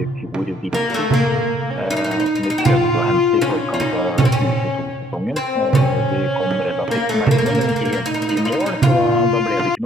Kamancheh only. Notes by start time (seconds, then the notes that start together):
0.73 A#3
0.94 A3
1.12 A#3
1.70 C#4
1.89 D#4
2.48 D#4
2.66 F4
3.42 C#4
3.50 D#4
3.58 C#4
4.20 C#4
4.33 C#4
5.35 C4
5.74 C#4
6.90 A#3
7.10 A3
7.29 A3
7.40 A#3
8.06 D#4
8.45 F4
8.55 D#4
8.65 C#4
8.75 D#4
8.84 F4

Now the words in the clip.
fjor vinter. Eh, og som vi prøvde å hente i forkant av 2022-sesongen. Vi kom relativt nærme, men ikke helt i mål, så da, da ble det ikke